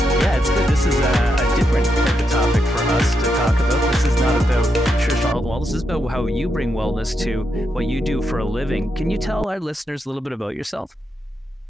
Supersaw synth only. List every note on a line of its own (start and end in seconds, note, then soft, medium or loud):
0.10 0.19 C#4 loud
0.10 0.19 F#4 medium
0.10 0.19 A#4 loud
0.22 0.38 C#4 medium
0.22 0.38 F#4 medium
0.22 0.38 A#4 medium
0.45 0.65 C#4 medium
0.45 0.65 F#4 medium
0.45 0.65 A#4 loud
0.68 0.89 C#4 loud
0.68 0.89 F#4 medium
0.68 0.89 G#4 loud
0.91 1.01 C#4 medium
0.91 1.01 F#4 medium
0.91 1.01 G#4 loud
1.03 1.13 C#4 medium
1.03 1.13 F#4 medium
1.03 1.13 A#4 medium
1.15 1.35 C#4 medium
1.15 1.35 F#4 medium
1.15 1.35 G#4 medium
1.38 1.58 C#4 medium
1.38 1.58 F#4 medium
1.38 1.58 A#4 medium
1.61 1.82 D4 loud
1.61 1.82 F4 medium
1.61 1.82 A#4 loud
1.84 1.94 D4 medium
1.84 1.94 F4 medium
1.84 1.94 A#4 medium
1.96 2.05 D4 medium
1.96 2.05 F4 medium
1.96 2.05 A#4 loud
2.08 2.24 D4 medium
2.08 2.24 F4 medium
2.08 2.24 A#4 medium
2.31 2.51 D4 medium
2.31 2.51 F4 medium
2.31 2.51 A#4 loud
2.54 2.75 D4 loud
2.54 2.75 F4 medium
2.54 2.75 G#4 loud
2.77 2.87 D4 medium
2.77 2.87 F4 medium
2.77 2.87 G#4 loud
2.89 2.99 D4 medium
2.89 2.99 F4 medium
2.89 2.99 A#4 medium
3.01 3.21 D4 medium
3.01 3.21 F4 medium
3.01 3.21 G#4 medium
3.24 3.44 D4 medium
3.24 3.44 F4 medium
3.24 3.44 A#4 loud
3.47 3.68 D4 loud
3.47 3.68 F4 medium
3.47 3.68 A#4 loud
3.70 3.80 D4 medium
3.70 3.80 F4 medium
3.70 3.80 A#4 medium
3.82 3.91 D4 loud
3.82 3.91 F4 medium
3.82 3.91 A#4 loud
3.94 4.10 D4 medium
3.94 4.10 F4 medium
3.94 4.10 A#4 medium
4.17 4.37 D4 medium
4.17 4.37 F4 medium
4.17 4.37 A#4 loud
4.40 4.61 D4 loud
4.40 4.61 F4 medium
4.40 4.61 G#4 loud
4.75 4.85 D4 medium
4.75 4.85 F4 medium
4.75 4.85 A#4 medium
4.87 5.03 D4 medium
4.87 5.03 F4 medium
4.87 5.03 D5 medium
5.10 5.19 D4 medium
5.10 5.19 F4 medium
5.10 5.19 D5 medium
5.22 5.31 D4 medium
5.22 5.31 F4 medium
5.22 5.31 D5 medium